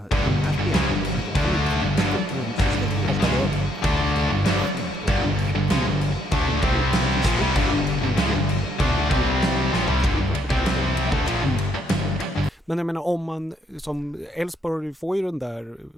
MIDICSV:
0, 0, Header, 1, 7, 480
1, 0, Start_track
1, 0, Tempo, 619835
1, 98, Time_signature, 4, 2, 24, 8
1, 9671, End_track
2, 0, Start_track
2, 0, Title_t, "Distorted electric guitar"
2, 0, Program_c, 0, 30
2, 2508, Note_on_c, 0, 49, 91
2, 2511, Note_on_c, 0, 56, 104
2, 2617, Note_off_c, 0, 49, 0
2, 2618, Note_off_c, 0, 56, 0
2, 9671, End_track
3, 0, Start_track
3, 0, Title_t, "Distorted electric guitar"
3, 0, Program_c, 1, 30
3, 86, Note_on_c, 1, 43, 87
3, 90, Note_on_c, 1, 50, 99
3, 196, Note_off_c, 1, 43, 0
3, 198, Note_off_c, 1, 50, 0
3, 206, Note_on_c, 1, 43, 62
3, 207, Note_on_c, 1, 50, 71
3, 404, Note_off_c, 1, 43, 0
3, 405, Note_off_c, 1, 50, 0
3, 449, Note_on_c, 1, 43, 66
3, 453, Note_on_c, 1, 50, 64
3, 559, Note_off_c, 1, 50, 0
3, 563, Note_on_c, 1, 49, 90
3, 570, Note_on_c, 1, 56, 106
3, 574, Note_off_c, 1, 43, 0
3, 684, Note_off_c, 1, 49, 0
3, 687, Note_off_c, 1, 56, 0
3, 688, Note_on_c, 1, 43, 62
3, 689, Note_on_c, 1, 50, 70
3, 886, Note_off_c, 1, 43, 0
3, 886, Note_off_c, 1, 50, 0
3, 1046, Note_on_c, 1, 50, 96
3, 1050, Note_on_c, 1, 57, 99
3, 1053, Note_on_c, 1, 62, 105
3, 1406, Note_off_c, 1, 50, 0
3, 1408, Note_off_c, 1, 57, 0
3, 1410, Note_off_c, 1, 62, 0
3, 1411, Note_on_c, 1, 43, 68
3, 1415, Note_on_c, 1, 50, 71
3, 1520, Note_off_c, 1, 43, 0
3, 1522, Note_off_c, 1, 50, 0
3, 1529, Note_on_c, 1, 43, 87
3, 1532, Note_on_c, 1, 50, 97
3, 1648, Note_off_c, 1, 43, 0
3, 1649, Note_off_c, 1, 50, 0
3, 2001, Note_on_c, 1, 43, 94
3, 2006, Note_on_c, 1, 50, 95
3, 2108, Note_off_c, 1, 43, 0
3, 2113, Note_off_c, 1, 50, 0
3, 2117, Note_on_c, 1, 43, 61
3, 2122, Note_on_c, 1, 50, 67
3, 2321, Note_off_c, 1, 43, 0
3, 2324, Note_off_c, 1, 50, 0
3, 2362, Note_on_c, 1, 50, 67
3, 2363, Note_on_c, 1, 43, 65
3, 2472, Note_off_c, 1, 50, 0
3, 2475, Note_on_c, 1, 49, 90
3, 2478, Note_on_c, 1, 56, 93
3, 2492, Note_off_c, 1, 43, 0
3, 2600, Note_off_c, 1, 49, 0
3, 2602, Note_off_c, 1, 56, 0
3, 2609, Note_on_c, 1, 43, 69
3, 2611, Note_on_c, 1, 50, 66
3, 2807, Note_off_c, 1, 43, 0
3, 2807, Note_off_c, 1, 50, 0
3, 2960, Note_on_c, 1, 50, 103
3, 2963, Note_on_c, 1, 57, 114
3, 2966, Note_on_c, 1, 62, 104
3, 3314, Note_off_c, 1, 50, 0
3, 3322, Note_on_c, 1, 43, 70
3, 3323, Note_on_c, 1, 50, 69
3, 3324, Note_off_c, 1, 57, 0
3, 3326, Note_off_c, 1, 62, 0
3, 3435, Note_off_c, 1, 43, 0
3, 3444, Note_on_c, 1, 43, 80
3, 3445, Note_off_c, 1, 50, 0
3, 3454, Note_on_c, 1, 50, 96
3, 3564, Note_off_c, 1, 43, 0
3, 3570, Note_off_c, 1, 50, 0
3, 3935, Note_on_c, 1, 43, 98
3, 3939, Note_on_c, 1, 50, 100
3, 4043, Note_off_c, 1, 43, 0
3, 4045, Note_off_c, 1, 50, 0
3, 4052, Note_on_c, 1, 43, 65
3, 4055, Note_on_c, 1, 50, 65
3, 4247, Note_off_c, 1, 43, 0
3, 4248, Note_off_c, 1, 50, 0
3, 4301, Note_on_c, 1, 43, 64
3, 4301, Note_on_c, 1, 50, 71
3, 4417, Note_off_c, 1, 50, 0
3, 4419, Note_off_c, 1, 43, 0
3, 4420, Note_on_c, 1, 49, 87
3, 4424, Note_on_c, 1, 56, 98
3, 4531, Note_off_c, 1, 49, 0
3, 4533, Note_off_c, 1, 56, 0
3, 4533, Note_on_c, 1, 43, 64
3, 4537, Note_on_c, 1, 50, 74
3, 4727, Note_off_c, 1, 43, 0
3, 4729, Note_off_c, 1, 50, 0
3, 4893, Note_on_c, 1, 50, 106
3, 4894, Note_on_c, 1, 57, 112
3, 4899, Note_on_c, 1, 62, 113
3, 5127, Note_off_c, 1, 50, 0
3, 5128, Note_off_c, 1, 57, 0
3, 5130, Note_off_c, 1, 62, 0
3, 5132, Note_on_c, 1, 48, 83
3, 5137, Note_on_c, 1, 55, 101
3, 5139, Note_on_c, 1, 60, 107
3, 5606, Note_off_c, 1, 48, 0
3, 5608, Note_off_c, 1, 55, 0
3, 5609, Note_on_c, 1, 46, 88
3, 5610, Note_off_c, 1, 60, 0
3, 5614, Note_on_c, 1, 53, 104
3, 5725, Note_off_c, 1, 46, 0
3, 5727, Note_off_c, 1, 53, 0
3, 5730, Note_on_c, 1, 48, 86
3, 5732, Note_on_c, 1, 55, 105
3, 5845, Note_off_c, 1, 48, 0
3, 5845, Note_on_c, 1, 43, 95
3, 5846, Note_off_c, 1, 55, 0
3, 5850, Note_on_c, 1, 50, 99
3, 5958, Note_off_c, 1, 43, 0
3, 5960, Note_off_c, 1, 50, 0
3, 5968, Note_on_c, 1, 43, 59
3, 5969, Note_on_c, 1, 50, 76
3, 6163, Note_off_c, 1, 43, 0
3, 6164, Note_off_c, 1, 50, 0
3, 6204, Note_on_c, 1, 43, 69
3, 6205, Note_on_c, 1, 50, 76
3, 6321, Note_off_c, 1, 50, 0
3, 6324, Note_on_c, 1, 49, 88
3, 6329, Note_off_c, 1, 43, 0
3, 6330, Note_on_c, 1, 56, 106
3, 6440, Note_on_c, 1, 43, 56
3, 6442, Note_off_c, 1, 49, 0
3, 6444, Note_off_c, 1, 56, 0
3, 6445, Note_on_c, 1, 50, 66
3, 6639, Note_off_c, 1, 43, 0
3, 6641, Note_off_c, 1, 50, 0
3, 6805, Note_on_c, 1, 50, 94
3, 6805, Note_on_c, 1, 57, 102
3, 6812, Note_on_c, 1, 62, 108
3, 7033, Note_off_c, 1, 50, 0
3, 7037, Note_on_c, 1, 48, 92
3, 7039, Note_off_c, 1, 62, 0
3, 7040, Note_off_c, 1, 57, 0
3, 7043, Note_on_c, 1, 55, 95
3, 7043, Note_on_c, 1, 60, 93
3, 7517, Note_off_c, 1, 48, 0
3, 7520, Note_off_c, 1, 55, 0
3, 7520, Note_off_c, 1, 60, 0
3, 7523, Note_on_c, 1, 46, 99
3, 7530, Note_on_c, 1, 53, 100
3, 7640, Note_off_c, 1, 46, 0
3, 7643, Note_on_c, 1, 48, 84
3, 7644, Note_off_c, 1, 53, 0
3, 7648, Note_on_c, 1, 55, 91
3, 7761, Note_off_c, 1, 48, 0
3, 7763, Note_off_c, 1, 55, 0
3, 7769, Note_on_c, 1, 43, 92
3, 7773, Note_on_c, 1, 50, 92
3, 7883, Note_off_c, 1, 43, 0
3, 7886, Note_off_c, 1, 50, 0
3, 7895, Note_on_c, 1, 43, 62
3, 7895, Note_on_c, 1, 50, 64
3, 8002, Note_off_c, 1, 43, 0
3, 8014, Note_off_c, 1, 50, 0
3, 8128, Note_on_c, 1, 48, 82
3, 8135, Note_on_c, 1, 55, 81
3, 8136, Note_on_c, 1, 60, 100
3, 8603, Note_off_c, 1, 48, 0
3, 8607, Note_off_c, 1, 55, 0
3, 8608, Note_off_c, 1, 60, 0
3, 8611, Note_on_c, 1, 50, 86
3, 8616, Note_on_c, 1, 57, 92
3, 8723, Note_off_c, 1, 50, 0
3, 8726, Note_on_c, 1, 46, 96
3, 8727, Note_off_c, 1, 57, 0
3, 8730, Note_on_c, 1, 53, 106
3, 8842, Note_off_c, 1, 46, 0
3, 8845, Note_off_c, 1, 53, 0
3, 8848, Note_on_c, 1, 43, 64
3, 8850, Note_on_c, 1, 50, 69
3, 9043, Note_off_c, 1, 43, 0
3, 9044, Note_off_c, 1, 50, 0
3, 9211, Note_on_c, 1, 43, 55
3, 9215, Note_on_c, 1, 50, 60
3, 9405, Note_off_c, 1, 43, 0
3, 9406, Note_off_c, 1, 50, 0
3, 9570, Note_on_c, 1, 43, 60
3, 9573, Note_on_c, 1, 50, 68
3, 9671, Note_off_c, 1, 43, 0
3, 9671, Note_off_c, 1, 50, 0
3, 9671, End_track
4, 0, Start_track
4, 0, Title_t, "Picked electric bass"
4, 0, Program_c, 2, 34
4, 90, Note_on_c, 2, 31, 92
4, 206, Note_off_c, 2, 31, 0
4, 210, Note_on_c, 2, 31, 84
4, 438, Note_off_c, 2, 31, 0
4, 452, Note_on_c, 2, 31, 80
4, 567, Note_off_c, 2, 31, 0
4, 577, Note_on_c, 2, 37, 100
4, 690, Note_off_c, 2, 37, 0
4, 695, Note_on_c, 2, 31, 82
4, 920, Note_off_c, 2, 31, 0
4, 1049, Note_on_c, 2, 38, 90
4, 1389, Note_off_c, 2, 38, 0
4, 1417, Note_on_c, 2, 31, 80
4, 1530, Note_off_c, 2, 31, 0
4, 1537, Note_on_c, 2, 31, 103
4, 1650, Note_off_c, 2, 31, 0
4, 2011, Note_on_c, 2, 31, 92
4, 2127, Note_off_c, 2, 31, 0
4, 2143, Note_on_c, 2, 31, 86
4, 2365, Note_off_c, 2, 31, 0
4, 2384, Note_on_c, 2, 31, 81
4, 2494, Note_off_c, 2, 31, 0
4, 2500, Note_on_c, 2, 37, 101
4, 2612, Note_off_c, 2, 37, 0
4, 2625, Note_on_c, 2, 31, 81
4, 2846, Note_off_c, 2, 31, 0
4, 2974, Note_on_c, 2, 38, 96
4, 3311, Note_off_c, 2, 38, 0
4, 3345, Note_on_c, 2, 31, 83
4, 3454, Note_off_c, 2, 31, 0
4, 3462, Note_on_c, 2, 31, 93
4, 3572, Note_off_c, 2, 31, 0
4, 3933, Note_on_c, 2, 31, 86
4, 4047, Note_off_c, 2, 31, 0
4, 4061, Note_on_c, 2, 31, 81
4, 4283, Note_off_c, 2, 31, 0
4, 4301, Note_on_c, 2, 31, 85
4, 4411, Note_off_c, 2, 31, 0
4, 4417, Note_on_c, 2, 37, 97
4, 4529, Note_off_c, 2, 37, 0
4, 4541, Note_on_c, 2, 31, 84
4, 4762, Note_off_c, 2, 31, 0
4, 4895, Note_on_c, 2, 38, 93
4, 5118, Note_off_c, 2, 38, 0
4, 5135, Note_on_c, 2, 36, 97
4, 5583, Note_off_c, 2, 36, 0
4, 5614, Note_on_c, 2, 34, 90
4, 5726, Note_off_c, 2, 34, 0
4, 5745, Note_on_c, 2, 36, 97
4, 5848, Note_off_c, 2, 36, 0
4, 5853, Note_on_c, 2, 31, 88
4, 5965, Note_off_c, 2, 31, 0
4, 5978, Note_on_c, 2, 31, 88
4, 6199, Note_off_c, 2, 31, 0
4, 6216, Note_on_c, 2, 31, 83
4, 6326, Note_off_c, 2, 31, 0
4, 6340, Note_on_c, 2, 37, 90
4, 6449, Note_off_c, 2, 37, 0
4, 6459, Note_on_c, 2, 31, 80
4, 6679, Note_off_c, 2, 31, 0
4, 6815, Note_on_c, 2, 38, 97
4, 7037, Note_off_c, 2, 38, 0
4, 7054, Note_on_c, 2, 36, 87
4, 7502, Note_off_c, 2, 36, 0
4, 7539, Note_on_c, 2, 34, 93
4, 7648, Note_off_c, 2, 34, 0
4, 7658, Note_on_c, 2, 36, 93
4, 7767, Note_off_c, 2, 36, 0
4, 7771, Note_on_c, 2, 31, 80
4, 7883, Note_off_c, 2, 31, 0
4, 7904, Note_on_c, 2, 31, 74
4, 8011, Note_off_c, 2, 31, 0
4, 8132, Note_on_c, 2, 36, 96
4, 8582, Note_off_c, 2, 36, 0
4, 8613, Note_on_c, 2, 38, 83
4, 8725, Note_off_c, 2, 38, 0
4, 8741, Note_on_c, 2, 34, 81
4, 8849, Note_off_c, 2, 34, 0
4, 8864, Note_on_c, 2, 31, 72
4, 9082, Note_off_c, 2, 31, 0
4, 9223, Note_on_c, 2, 31, 73
4, 9442, Note_off_c, 2, 31, 0
4, 9581, Note_on_c, 2, 31, 80
4, 9671, Note_off_c, 2, 31, 0
4, 9671, End_track
5, 0, Start_track
5, 0, Title_t, "Muted distorted electric guitar strokes"
5, 8011, Note_on_c, 9, 29, 58
5, 8089, Note_off_c, 9, 29, 0
5, 9096, Note_on_c, 9, 29, 59
5, 9174, Note_off_c, 9, 29, 0
5, 9449, Note_on_c, 9, 29, 57
5, 9526, Note_off_c, 9, 29, 0
5, 9671, End_track
6, 0, Start_track
6, 0, Title_t, "Muted picked electric bass strokes"
6, 8026, Note_on_c, 9, 29, 39
6, 8103, Note_off_c, 9, 29, 0
6, 9104, Note_on_c, 9, 29, 42
6, 9182, Note_off_c, 9, 29, 0
6, 9460, Note_on_c, 9, 29, 38
6, 9538, Note_off_c, 9, 29, 0
6, 9671, End_track
7, 0, Start_track
7, 0, Title_t, "Drums"
7, 90, Note_on_c, 9, 36, 102
7, 92, Note_on_c, 9, 49, 81
7, 167, Note_off_c, 9, 36, 0
7, 170, Note_off_c, 9, 49, 0
7, 337, Note_on_c, 9, 49, 62
7, 414, Note_off_c, 9, 49, 0
7, 571, Note_on_c, 9, 49, 86
7, 577, Note_on_c, 9, 38, 114
7, 649, Note_off_c, 9, 49, 0
7, 654, Note_off_c, 9, 38, 0
7, 810, Note_on_c, 9, 49, 68
7, 887, Note_off_c, 9, 49, 0
7, 1048, Note_on_c, 9, 36, 100
7, 1048, Note_on_c, 9, 49, 84
7, 1126, Note_off_c, 9, 36, 0
7, 1126, Note_off_c, 9, 49, 0
7, 1287, Note_on_c, 9, 49, 61
7, 1365, Note_off_c, 9, 49, 0
7, 1528, Note_on_c, 9, 49, 84
7, 1533, Note_on_c, 9, 38, 111
7, 1605, Note_off_c, 9, 49, 0
7, 1611, Note_off_c, 9, 38, 0
7, 1772, Note_on_c, 9, 49, 65
7, 1849, Note_off_c, 9, 49, 0
7, 2008, Note_on_c, 9, 49, 83
7, 2010, Note_on_c, 9, 36, 108
7, 2086, Note_off_c, 9, 49, 0
7, 2088, Note_off_c, 9, 36, 0
7, 2250, Note_on_c, 9, 49, 60
7, 2327, Note_off_c, 9, 49, 0
7, 2492, Note_on_c, 9, 49, 86
7, 2498, Note_on_c, 9, 38, 110
7, 2570, Note_off_c, 9, 49, 0
7, 2575, Note_off_c, 9, 38, 0
7, 2731, Note_on_c, 9, 49, 62
7, 2808, Note_off_c, 9, 49, 0
7, 2973, Note_on_c, 9, 49, 75
7, 2975, Note_on_c, 9, 36, 109
7, 3050, Note_off_c, 9, 49, 0
7, 3052, Note_off_c, 9, 36, 0
7, 3219, Note_on_c, 9, 49, 57
7, 3296, Note_off_c, 9, 49, 0
7, 3451, Note_on_c, 9, 49, 78
7, 3456, Note_on_c, 9, 38, 109
7, 3528, Note_off_c, 9, 49, 0
7, 3534, Note_off_c, 9, 38, 0
7, 3693, Note_on_c, 9, 49, 58
7, 3771, Note_off_c, 9, 49, 0
7, 3929, Note_on_c, 9, 49, 85
7, 3933, Note_on_c, 9, 36, 112
7, 4007, Note_off_c, 9, 49, 0
7, 4010, Note_off_c, 9, 36, 0
7, 4171, Note_on_c, 9, 49, 58
7, 4249, Note_off_c, 9, 49, 0
7, 4415, Note_on_c, 9, 49, 81
7, 4420, Note_on_c, 9, 38, 110
7, 4492, Note_off_c, 9, 49, 0
7, 4497, Note_off_c, 9, 38, 0
7, 4656, Note_on_c, 9, 49, 61
7, 4734, Note_off_c, 9, 49, 0
7, 4890, Note_on_c, 9, 49, 78
7, 4894, Note_on_c, 9, 36, 100
7, 4967, Note_off_c, 9, 49, 0
7, 4972, Note_off_c, 9, 36, 0
7, 5128, Note_on_c, 9, 49, 64
7, 5133, Note_on_c, 9, 36, 103
7, 5206, Note_off_c, 9, 49, 0
7, 5210, Note_off_c, 9, 36, 0
7, 5365, Note_on_c, 9, 49, 81
7, 5370, Note_on_c, 9, 38, 109
7, 5442, Note_off_c, 9, 49, 0
7, 5448, Note_off_c, 9, 38, 0
7, 5608, Note_on_c, 9, 49, 101
7, 5612, Note_on_c, 9, 36, 113
7, 5685, Note_off_c, 9, 49, 0
7, 5689, Note_off_c, 9, 36, 0
7, 5850, Note_on_c, 9, 49, 86
7, 5854, Note_on_c, 9, 36, 109
7, 5928, Note_off_c, 9, 49, 0
7, 5932, Note_off_c, 9, 36, 0
7, 6093, Note_on_c, 9, 49, 64
7, 6171, Note_off_c, 9, 49, 0
7, 6329, Note_on_c, 9, 49, 82
7, 6335, Note_on_c, 9, 38, 112
7, 6407, Note_off_c, 9, 49, 0
7, 6412, Note_off_c, 9, 38, 0
7, 6575, Note_on_c, 9, 49, 66
7, 6653, Note_off_c, 9, 49, 0
7, 6812, Note_on_c, 9, 49, 75
7, 6814, Note_on_c, 9, 36, 106
7, 6890, Note_off_c, 9, 49, 0
7, 6892, Note_off_c, 9, 36, 0
7, 7054, Note_on_c, 9, 36, 108
7, 7055, Note_on_c, 9, 49, 58
7, 7132, Note_off_c, 9, 36, 0
7, 7133, Note_off_c, 9, 49, 0
7, 7296, Note_on_c, 9, 49, 77
7, 7302, Note_on_c, 9, 38, 114
7, 7374, Note_off_c, 9, 49, 0
7, 7379, Note_off_c, 9, 38, 0
7, 7540, Note_on_c, 9, 38, 63
7, 7618, Note_off_c, 9, 38, 0
7, 7649, Note_on_c, 9, 43, 85
7, 7727, Note_off_c, 9, 43, 0
7, 7773, Note_on_c, 9, 36, 106
7, 7777, Note_on_c, 9, 51, 88
7, 7851, Note_off_c, 9, 36, 0
7, 7855, Note_off_c, 9, 51, 0
7, 8014, Note_on_c, 9, 51, 67
7, 8091, Note_off_c, 9, 51, 0
7, 8134, Note_on_c, 9, 36, 109
7, 8211, Note_off_c, 9, 36, 0
7, 8255, Note_on_c, 9, 51, 93
7, 8260, Note_on_c, 9, 38, 114
7, 8332, Note_off_c, 9, 51, 0
7, 8337, Note_off_c, 9, 38, 0
7, 8495, Note_on_c, 9, 51, 68
7, 8572, Note_off_c, 9, 51, 0
7, 8612, Note_on_c, 9, 36, 102
7, 8689, Note_off_c, 9, 36, 0
7, 8731, Note_on_c, 9, 51, 90
7, 8809, Note_off_c, 9, 51, 0
7, 8971, Note_on_c, 9, 51, 68
7, 9048, Note_off_c, 9, 51, 0
7, 9210, Note_on_c, 9, 51, 88
7, 9215, Note_on_c, 9, 38, 103
7, 9287, Note_off_c, 9, 51, 0
7, 9293, Note_off_c, 9, 38, 0
7, 9448, Note_on_c, 9, 51, 71
7, 9526, Note_off_c, 9, 51, 0
7, 9671, End_track
0, 0, End_of_file